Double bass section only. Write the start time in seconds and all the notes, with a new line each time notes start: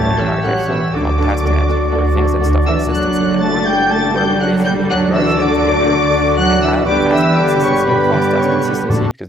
Already playing: A1
0.44 A1
0.93 D2
1.42 D2
1.92 D2
2.42 D2
2.91 F#1
4.89 D2
6.87 G1
8.89 A1